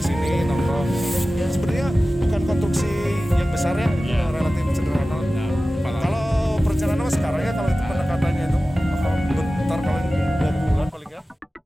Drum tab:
TB |x---x-x-x-x-x-x-|x---x-x-x-x-x-x-|x---x-x-x-x-x-x-|x---x-x-x-x-x-x-|
SD |----o-------o---|----o-------o---|----o-------o---|----o-------o---|
FT |o--o----o--o----|o--o----o--o----|o--o----o--o---o|o--o----o--o----|
BD |--------------o-|o-------o-----o-|--------------o-|o-------o-----o-|

TB |x---x-x-x-x-x-x-|
SD |----o-------o---|
FT |o--o----o--o----|
BD |--------------o-|